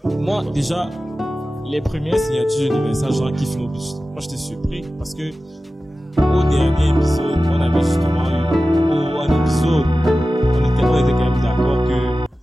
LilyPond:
<<
  \new Staff \with { instrumentName = "Tonewheel organ" } { \time 4/4 \key d \major \tempo 4 = 78 << { r1 | r1 | <d'' e'''>1 | <b' dis'''>1 | } \\ { r1 | r1 | <fis'' a''>1~ | <fis'' a''>1 | } >> }
  \new Staff \with { instrumentName = "Nylon-string guitar" } { \time 4/4 \key d \major r4 e'8 fis'4~ fis'16 a'8. g'8~ | g'8 r2. r8 | fis'8 e'4. d'4 e'4 | fis'4 a'4 fis'4. r8 | }
  \new Staff \with { instrumentName = "Upright piano" } { \time 4/4 \key d \major <fis a d' a'>2.~ <fis a d' a'>8 <d a d' fis''>8 | <g b d' g'>1 | <fis d' e' a'>4 <fis d' e' a'>4 <fis d' e' b'>4 <fis d' e' a'>4 | <fis b dis' a'>4 <fis b dis' a'>4 <fis b dis' b'>4 <fis b dis' fis'>4 | }
  \new Staff \with { instrumentName = "Upright piano" } { \clef bass \time 4/4 \key d \major <d, a,>1 | <g, d>1 | a,4. r2 r8 | dis4. r2 r8 | }
  \new Staff \with { instrumentName = "Fretless electric bass" } { \clef bass \time 4/4 \key d \major r1 | r1 | d,8. d,8 r16 e,2 r8 | dis,8. dis,8 r16 b,,2~ b,,8 | }
>>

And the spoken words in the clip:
Moi, déjà, les premières signatures d'Universal, genre Kiff No Beach, moi j'étais surpris parce que au dernier épisode, on avait justement eu, au un épisode, on était, on était quand même d'accord que,